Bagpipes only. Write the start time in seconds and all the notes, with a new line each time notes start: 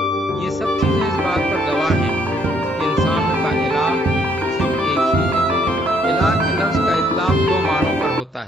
0.64 D5
0.79 C5 E5
1.01 A4
1.15 C5
1.19 G4
1.33 G4 A4
1.52 A4 C5
1.69 C5
1.74 G4
1.87 G4 A4
2.33 D5
2.37 C5
2.44 A#4
2.80 D5
2.97 C5
3.17 A4
3.30 G4 C5
3.47 G4 A4
3.70 A4
3.84 C5
3.88 G4
3.95 A4 C5
4.05 G4
4.38 A#4 C5
4.59 C5
4.74 D5 E5
4.92 E5 G5
5.14 F5
5.33 E5
5.50 D5
5.64 E5
5.68 C5
5.78 F5 G5
5.86 E5
6.04 F5
6.22 E5
6.40 G5
6.57 F5
6.75 E5
6.94 D5
7.28 C5
7.46 A4
7.81 G4
8.02 A4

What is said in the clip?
یہ سب چیزیں اس بات پر گواہ ہیں کہ انسانوں کا الہ صرف ایک ہی ہے۔ الہ کے لفظ کا اطلاق دو معنوں پر ہوتا